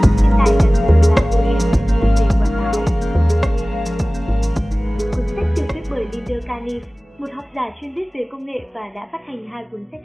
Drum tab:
SH |xx-xxx-xxx-xxx-x|xx-xxx-xxx-xxx-x|xx-xxx-xxx-xxx-x|xx-xxx-xxx-xxx-x|
SD |--------r-------|--------r-------|--------r-------|--------r-------|
BD |o---o---o---o---|o---o---o---o---|o---o---o---o---|o---o---o---o---|